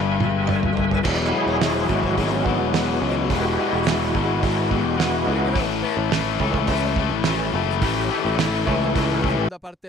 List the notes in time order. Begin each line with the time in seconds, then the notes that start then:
Already playing: G1 G2 B4 E5 G#5
0.20 high tom
0.47 mid tom, cowbell
0.63 mid tom
0.77 floor tom
0.91 floor tom
1.03 E1 E2 B2 E3 F#3 G#3 E4, kick, crash
1.29 E2 B2 G4
1.33 E3 G#4
1.46 E1
1.61 E2 B2 E3, snare, open hi-hat
1.89 G#1 E2 B2 E3 F#4, kick
2.03 kick
2.18 G#1 E2 B2 E3 E4, kick, open hi-hat
2.32 C#4
2.45 E2 B2 E3 B3, kick
2.60 E1
2.74 E2 B2 E3, snare, open hi-hat
3.02 C#2 E2 B2 E3
3.30 E1 E2 B2 E3 G#3 E4 F#4 G4, kick, open hi-hat
3.59 E2 B2 E3
3.73 E1
3.85 E2 B2 E3, snare, open hi-hat
3.90 E4
4.14 G#1 E2 B2 E3, kick
4.43 G#1 E2 B2 E3, kick, open hi-hat
4.71 E2 B2 E3 G4, kick
4.84 E1
4.97 E2 B2 E3 B3 E4, snare, open hi-hat
5.27 C#2 E2 B2 E3
5.54 A1 A2 E3 A3, kick, open hi-hat
5.84 A2 E3 A3
5.97 A1
6.11 A2 E3 A3, snare, open hi-hat
6.40 C#2 A2 E3 A3 C#4, kick
6.54 kick
6.67 C#2 A2 E3 A3, kick, open hi-hat
6.96 A2 E3 A3, kick
7.12 A1
7.24 A2 E3 A3 C#4, snare, open hi-hat
7.28 A3
7.54 F#1 A2 E3 A3
7.82 A1 A2 E3 A3 G4, kick, open hi-hat
8.09 A2 E3 A3
8.25 A1
8.37 A2 E3 A3 E4, snare, open hi-hat
8.63 A2 E3 A3 C#4, kick
8.68 C#2
8.95 C#2 A2 E3 A3, kick, open hi-hat
9.20 A2 E3 A3 G4, kick
9.38 A1